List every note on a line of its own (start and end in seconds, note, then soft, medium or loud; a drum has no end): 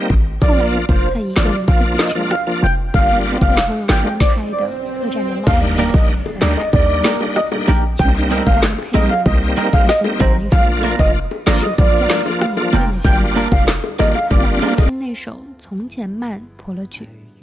0.00 0.14 G3 medium
0.00 0.14 A#3 medium
0.00 0.14 C4 medium
0.00 0.14 D#4 medium
0.10 0.38 G#1 medium
0.10 kick medium
0.41 0.84 A#1 loud
0.41 0.85 F3 medium
0.41 0.85 A#3 medium
0.41 0.85 D4 medium
0.41 0.85 F4 loud
0.41 0.66 D5 loud
0.41 kick loud
0.89 1.17 F1 medium
0.89 1.09 F3 medium
0.89 1.09 A#3 medium
0.89 1.09 D4 medium
0.89 1.09 F4 medium
0.89 1.13 C5 medium
0.89 kick medium
1.36 1.50 G#1 medium
1.36 1.56 F3 medium
1.36 1.56 A#3 medium
1.36 1.56 D4 medium
1.36 1.56 F4 medium
1.36 1.60 D5 medium
1.36 snare loud
1.36 clap medium
1.68 1.96 A#1 loud
1.68 2.11 F3 medium
1.68 2.11 A#3 medium
1.68 2.12 D4 medium
1.68 2.12 F4 loud
1.68 1.80 F5 medium
1.68 kick loud
1.99 2.12 D#5 medium
1.99 snare loud
1.99 clap medium
2.15 2.35 F3 medium
2.15 2.35 A#3 medium
2.15 2.35 D4 medium
2.15 2.35 F4 medium
2.31 2.43 F5 medium
2.31 cross-stick loud
2.47 2.67 F3 medium
2.47 2.67 A#3 medium
2.47 2.67 D4 medium
2.47 2.67 F4 medium
2.63 2.91 F1 medium
2.63 2.75 G5 medium
2.94 3.36 G1 medium
2.94 3.38 G3 medium
2.94 3.38 A#3 medium
2.94 3.38 D4 medium
2.94 3.38 F4 loud
2.94 3.18 F5 loud
2.94 kick loud
2.94 swell medium
3.41 3.70 F1 medium
3.41 3.61 G3 medium
3.41 3.61 A#3 medium
3.41 3.62 D4 medium
3.41 3.62 F4 medium
3.41 3.65 F5 medium
3.41 kick loud
3.57 snare loud
3.57 clap medium
3.89 4.03 G#1 medium
3.89 4.09 G3 medium
3.89 4.09 A#3 medium
3.89 4.09 D4 medium
3.89 4.09 F4 medium
3.89 4.13 G5 medium
3.89 snare loud
3.89 clap medium
4.20 4.33 D5 medium
4.20 kick loud
4.20 snare medium
4.52 4.64 D5 medium
5.47 5.89 D#2 loud
5.47 5.90 G3 medium
5.47 5.90 A#3 medium
5.47 5.90 D4 medium
5.47 5.91 D#4 loud
5.47 5.59 F5 loud
5.47 kick loud
5.47 closed hi-hat medium
5.47 crash medium
5.47 impact medium
5.78 5.93 A#3 medium
5.78 5.94 D4 medium
5.78 5.94 G4 medium
5.78 5.94 A#4 medium
5.78 closed hi-hat medium
5.94 6.22 A#1 loud
5.94 6.14 G3 medium
5.94 6.14 A#3 medium
5.94 6.14 D4 medium
5.94 6.14 D#4 medium
5.94 6.06 D#5 medium
5.94 kick loud
6.10 closed hi-hat medium
6.26 high bongo medium
6.41 6.56 D2 medium
6.41 6.61 G3 medium
6.41 6.56 A#3 medium
6.41 6.61 A#3 medium
6.41 6.57 D4 medium
6.41 6.62 D4 medium
6.41 6.62 D#4 medium
6.41 6.57 G4 medium
6.41 6.57 A#4 medium
6.41 6.53 D5 medium
6.41 snare loud
6.41 clap medium
6.41 closed hi-hat medium
6.41 high bongo medium
6.41 low bongo medium
6.57 6.69 D#5 medium
6.57 high bongo medium
6.73 7.01 D#2 loud
6.73 7.16 G3 medium
6.73 7.17 A#3 medium
6.73 7.17 D4 medium
6.73 7.17 D#4 loud
6.73 7.18 D5 loud
6.73 kick medium
6.73 closed hi-hat medium
7.04 7.20 A#3 medium
7.04 7.20 D4 medium
7.04 7.20 G4 medium
7.04 7.20 A#4 medium
7.04 snare loud
7.04 clap loud
7.04 closed hi-hat medium
7.04 high bongo medium
7.20 7.40 G3 medium
7.20 7.40 A#3 medium
7.20 7.40 D4 medium
7.20 7.41 D#4 medium
7.20 high bongo medium
7.36 7.48 D#5 medium
7.36 cross-stick medium
7.36 closed hi-hat medium
7.52 7.72 G3 medium
7.52 7.72 A#3 medium
7.52 7.72 D4 medium
7.52 7.72 D#4 medium
7.52 high bongo medium
7.67 7.96 A#1 loud
7.67 7.83 A#3 medium
7.67 7.83 D4 medium
7.67 7.83 G4 medium
7.67 7.83 A#4 medium
7.67 7.80 G5 medium
7.67 closed hi-hat medium
7.67 low bongo medium
7.99 8.42 C2 loud
7.99 8.43 G3 loud
7.99 8.43 A#3 medium
7.99 8.43 C4 medium
7.99 8.43 D#4 loud
7.99 8.11 G5 loud
7.99 kick loud
7.99 closed hi-hat medium
8.31 8.46 G3 medium
8.31 8.46 C4 medium
8.31 8.46 D#4 medium
8.31 8.47 A#4 medium
8.31 closed hi-hat medium
8.46 8.75 G1 medium
8.46 8.66 G3 medium
8.46 8.66 A#3 medium
8.46 8.67 C4 medium
8.46 8.67 D#4 medium
8.46 8.59 F5 medium
8.46 kick medium
8.62 snare loud
8.62 clap medium
8.62 closed hi-hat medium
8.79 high bongo medium
8.94 9.08 A#1 medium
8.94 9.09 G3 medium
8.94 9.14 G3 medium
8.94 9.14 A#3 medium
8.94 9.14 C4 medium
8.94 9.09 C4 medium
8.94 9.14 D#4 medium
8.94 9.10 D#4 medium
8.94 9.10 A#4 medium
8.94 9.06 D#5 medium
8.94 closed hi-hat medium
8.94 high bongo medium
8.94 low bongo medium
9.10 9.22 F5 medium
9.10 high bongo medium
9.25 9.54 C2 loud
9.25 9.69 G3 medium
9.25 9.69 A#3 medium
9.25 9.69 C4 medium
9.25 9.70 D#4 loud
9.25 9.38 D#5 medium
9.25 kick loud
9.25 closed hi-hat medium
9.57 9.72 G3 medium
9.57 9.72 C4 medium
9.57 9.73 D#4 medium
9.57 9.73 A#4 medium
9.57 closed hi-hat medium
9.57 high bongo medium
9.73 9.93 G3 medium
9.73 9.93 A#3 medium
9.73 9.93 C4 medium
9.73 9.93 D#4 medium
9.73 9.85 F5 medium
9.73 kick loud
9.73 high bongo medium
9.88 10.01 D#5 medium
9.88 cross-stick loud
9.88 snare medium
9.88 closed hi-hat medium
10.04 10.25 G3 medium
10.04 10.25 A#3 medium
10.04 10.25 C4 medium
10.04 10.25 D#4 medium
10.04 high bongo medium
10.20 10.49 G#1 loud
10.20 10.35 G3 medium
10.20 10.36 C4 medium
10.20 10.36 D#4 medium
10.20 10.36 A#4 medium
10.20 10.32 C5 medium
10.20 kick loud
10.20 closed hi-hat medium
10.20 low bongo medium
10.52 10.94 A#1 loud
10.52 10.95 F3 loud
10.52 10.96 A#3 medium
10.52 10.96 D4 medium
10.52 10.96 F4 loud
10.52 10.64 F5 loud
10.52 kick loud
10.52 closed hi-hat medium
10.83 10.98 A#3 medium
10.83 10.99 D4 medium
10.83 10.99 F4 loud
10.83 10.99 A#4 medium
10.83 closed hi-hat medium
10.99 11.28 F1 medium
10.99 11.19 F3 medium
10.99 11.19 A#3 medium
10.99 11.19 D4 medium
10.99 11.19 F4 medium
10.99 11.11 D#5 medium
10.99 kick loud
11.15 closed hi-hat medium
11.31 high bongo medium
11.46 11.61 G#1 medium
11.46 11.66 F3 medium
11.46 11.62 A#3 medium
11.46 11.67 A#3 medium
11.46 11.67 D4 medium
11.46 11.62 D4 medium
11.46 11.67 F4 medium
11.46 11.62 F4 medium
11.46 11.62 A#4 medium
11.46 11.59 D5 medium
11.46 snare loud
11.46 clap medium
11.46 closed hi-hat medium
11.46 high bongo medium
11.46 low bongo medium
11.62 11.74 D#5 medium
11.62 high bongo medium
11.78 12.07 A#1 loud
11.78 12.22 F3 loud
11.78 12.22 A#3 medium
11.78 12.22 D4 medium
11.78 12.22 F4 loud
11.78 12.23 D5 loud
11.78 kick medium
11.78 closed hi-hat medium
12.09 12.25 A#3 medium
12.09 12.25 D4 medium
12.09 12.25 F4 medium
12.09 12.25 A#4 medium
12.09 snare loud
12.09 clap loud
12.09 closed hi-hat medium
12.09 high bongo medium
12.25 12.45 F3 medium
12.25 12.46 A#3 medium
12.25 12.46 D4 medium
12.25 12.46 F4 medium
12.25 high bongo medium
12.41 12.53 F5 medium
12.41 cross-stick loud
12.41 closed hi-hat medium
12.57 12.77 F3 medium
12.57 12.77 A#3 medium
12.57 12.77 D4 medium
12.57 12.77 F4 medium
12.57 high bongo medium
12.73 13.01 F1 medium
12.73 12.88 A#3 medium
12.73 12.88 D4 medium
12.73 12.88 F4 loud
12.73 12.89 A#4 medium
12.73 12.85 G5 medium
12.73 closed hi-hat medium
12.73 low bongo medium
13.04 13.47 G1 loud
13.04 13.48 G3 loud
13.04 13.48 A#3 medium
13.04 13.48 D4 medium
13.04 13.48 F4 loud
13.04 13.17 G5 loud
13.04 kick loud
13.36 13.51 A#3 medium
13.36 13.51 D4 loud
13.36 13.52 F4 loud
13.36 13.52 A#4 loud
13.52 13.80 F1 loud
13.52 13.72 G3 medium
13.52 13.72 A#3 medium
13.52 13.72 D4 medium
13.52 13.72 F4 medium
13.52 13.64 F5 medium
13.52 kick medium
13.68 snare loud
13.68 clap medium
13.84 high bongo medium
13.99 14.13 G#1 medium
13.99 14.19 G3 medium
13.99 14.14 A#3 medium
13.99 14.19 A#3 medium
13.99 14.14 D4 medium
13.99 14.19 D4 medium
13.99 14.19 F4 medium
13.99 14.15 F4 medium
13.99 14.15 A#4 medium
13.99 14.11 D#5 medium
13.99 high bongo medium
13.99 low bongo medium
14.15 14.27 F5 medium
14.15 high bongo medium
14.30 14.59 G1 loud
14.30 14.74 G3 loud
14.30 14.74 A#3 medium
14.30 14.74 D4 medium
14.30 14.75 F4 loud
14.30 14.43 D5 medium
14.30 kick loud
14.62 14.77 A#3 medium
14.62 14.78 D4 medium
14.62 14.78 F4 medium
14.62 14.78 A#4 medium
14.62 high bongo medium
14.78 14.89 G3 medium
14.78 14.89 A#3 medium
14.78 14.89 D4 medium
14.78 14.89 F4 medium
14.78 14.89 D#5 medium
14.78 kick loud
14.78 high bongo medium